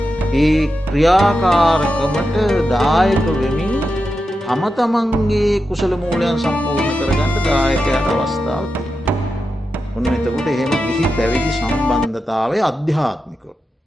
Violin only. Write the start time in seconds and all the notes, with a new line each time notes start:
Already playing: A#4
0.53 C#5
0.59 D5
0.65 C#5
1.19 A#4
1.50 D5
2.17 A#4
2.49 A#4
2.82 A4
2.90 A#4
2.97 A4
3.15 G4
3.22 A4
3.29 G4
6.04 C#5
6.12 A#4
6.44 D5
6.77 E5
7.11 F5
7.90 D5
8.09 A#4
10.06 A#4
10.72 E5
11.05 F5
11.71 D5
12.03 A#4